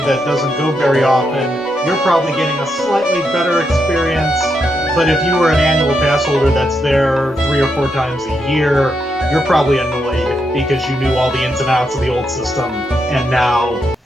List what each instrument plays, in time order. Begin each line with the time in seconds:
0.02 twelve-string acoustic guitar B2 F#3 B3 D4 F#4, fiddle D5, tin whistle D6
0.28 fiddle B4, tin whistle B5
0.37 fiddle D5, tin whistle D6
0.48 twelve-string acoustic guitar F#3 B3 D4 F#4, fiddle C#5, tin whistle C#6
0.73 fiddle B4, tin whistle B5
0.83 fiddle A4, tin whistle A5
0.94 twelve-string acoustic guitar B2 F#3 B3 D4 F#4, fiddle B4, tin whistle B5
1.22 fiddle A4
1.29 fiddle G#4, tin whistle G#5
1.40 twelve-string acoustic guitar F#3 B3 D4 F#4, fiddle F#4, tin whistle F#5
1.65 fiddle B4, tin whistle B5
1.75 fiddle D5, tin whistle D6
1.85 twelve-string acoustic guitar C#3 E3 B3 C#4 G#4, fiddle C#5, tin whistle C#6
2.11 fiddle B4, tin whistle B5
2.22 fiddle D5
2.31 twelve-string acoustic guitar E3 B3 C#4 G#4, fiddle C#5, tin whistle E6
2.36 tin whistle C#6
2.57 fiddle B4, tin whistle B5
2.64 fiddle D5, tin whistle C#6
2.69 fiddle C#5
2.77 twelve-string acoustic guitar C#3 E3 B3 C#4 G#4, fiddle B4, tin whistle B5
3.03 fiddle D5, tin whistle D6
3.13 fiddle C#5, tin whistle C#6
3.22 twelve-string acoustic guitar E3 B3 C#4, fiddle E5, tin whistle E6
3.26 twelve-string acoustic guitar G#4
3.48 twelve-string acoustic guitar C#4 G#4, fiddle D5, tin whistle D6
3.52 twelve-string acoustic guitar B3
3.59 fiddle C#5, tin whistle C#6
3.68 twelve-string acoustic guitar B2 F#3 B3 D4 F#4, fiddle D5, tin whistle D6 E6, bodhran
3.95 fiddle C#5, tin whistle C#6
4.04 fiddle D5, tin whistle D6
4.15 twelve-string acoustic guitar F#3 B3 D4 F#4, fiddle F#5, tin whistle F#6, bodhran
4.28 bodhran
4.41 twelve-string acoustic guitar B3 D4 F#4, fiddle D5, tin whistle D6, bodhran
4.50 fiddle E5, bodhran
4.61 twelve-string acoustic guitar B2 F#3 B3 D4 F#4, fiddle F#5, tin whistle G#6, bodhran
4.65 tin whistle F#6
4.87 fiddle A5, tin whistle A6
4.97 fiddle G#5, tin whistle G#6
5.07 twelve-string acoustic guitar F#3 B3 D4 F#4, fiddle F#5, tin whistle F#6 G#6, bodhran
5.20 bodhran
5.33 twelve-string acoustic guitar B3 D4 F#4, fiddle D5, tin whistle D6, bodhran
5.43 fiddle F#5, tin whistle F#6
5.52 twelve-string acoustic guitar E2 B2 F#3 G#3 B3 E4, fiddle E5, tin whistle E6, bodhran
5.80 fiddle B4
5.88 fiddle D5, tin whistle D6
5.98 twelve-string acoustic guitar F#3 G#3 B3 E4, bodhran
6.12 bodhran
6.25 twelve-string acoustic guitar F#3 G#3 B3 E4, fiddle C#5, bodhran
6.34 fiddle B4, tin whistle B5, bodhran
6.44 twelve-string acoustic guitar A2 E3 A3 C#4 E4, fiddle A4, tin whistle B5, bodhran
6.48 tin whistle A5
6.91 twelve-string acoustic guitar E3 A3 C#4 E4, bodhran
7.03 bodhran
7.16 bodhran
7.36 twelve-string acoustic guitar A2 E3 A3 C#4 E4, fiddle E5, tin whistle E6, bodhran
7.62 fiddle C#5, bodhran
7.72 fiddle D5
7.82 twelve-string acoustic guitar E3 A3 C#4 E4, fiddle C#5, tin whistle C#6, bodhran
7.96 bodhran
8.08 fiddle B4, tin whistle C#6, bodhran
8.12 tin whistle B5
8.18 fiddle A4
8.27 twelve-string acoustic guitar A2 E3 A3 C#4 E4, fiddle A4, tin whistle A5, bodhran
8.40 fiddle G#4, tin whistle G#5
8.55 bodhran
8.64 fiddle A4, tin whistle A5
8.74 twelve-string acoustic guitar E3 A3 C#4 E4, fiddle F#4, tin whistle F#5, bodhran
8.87 bodhran
9.01 bodhran
9.20 twelve-string acoustic guitar B2 F#3 B3 D4 F#4, fiddle F#5, tin whistle G#6, bodhran
9.25 tin whistle F#6
9.46 fiddle D5, tin whistle D6, bodhran
9.56 fiddle E5, tin whistle E6
9.66 twelve-string acoustic guitar F#3 B3 D4 F#4, fiddle D5, tin whistle E6, bodhran
9.71 tin whistle D6
9.79 bodhran
9.92 twelve-string acoustic guitar B3 D4 F#4, fiddle C#5, tin whistle C#6, bodhran
10.03 fiddle B4, tin whistle B5
10.12 twelve-string acoustic guitar B2 F#3 B3 D4 F#4, fiddle B4, tin whistle B5, bodhran
10.26 fiddle G#4, tin whistle G#5
10.39 bodhran
10.49 fiddle A4, tin whistle A5
10.58 twelve-string acoustic guitar F#3 B3 D4 F#4, fiddle F#4, tin whistle F#5, bodhran
10.71 bodhran
10.84 twelve-string acoustic guitar B3 D4 F#4, bodhran
10.94 bodhran
11.04 twelve-string acoustic guitar A2 E3 A3 C#4 E4, fiddle E5, tin whistle E6, bodhran
11.31 fiddle C#5, bodhran
11.42 fiddle D5
11.51 twelve-string acoustic guitar E3 A3 C#4 E4, fiddle C#5, tin whistle E6, bodhran
11.56 tin whistle C#6
11.64 bodhran
11.77 fiddle B4, tin whistle C#6, bodhran
11.82 tin whistle B5
11.88 fiddle A4
11.97 twelve-string acoustic guitar A2 E3 A3 C#4 E4, fiddle A4, tin whistle A5, bodhran
12.11 fiddle G#4, tin whistle G#5
12.24 bodhran
12.34 fiddle A4, tin whistle A5
12.43 twelve-string acoustic guitar E3 A3 C#4 E4, fiddle F#4, tin whistle F#5, bodhran
12.57 bodhran
12.69 fiddle F#4, tin whistle F#5, bodhran
12.89 twelve-string acoustic guitar B2 F#3 B3 D4 F#4, fiddle D5, tin whistle D6, bodhran
13.15 fiddle C#5, tin whistle C#6
13.25 fiddle D5, tin whistle D6
13.35 twelve-string acoustic guitar F#3 B3 D4 F#4, fiddle C#5, tin whistle E6, bodhran
13.40 tin whistle C#6
13.49 bodhran
13.62 fiddle B4, bodhran
13.71 fiddle B4, tin whistle B5
13.82 twelve-string acoustic guitar A2 E3 A3 C#4 A4, fiddle A4, tin whistle A5, bodhran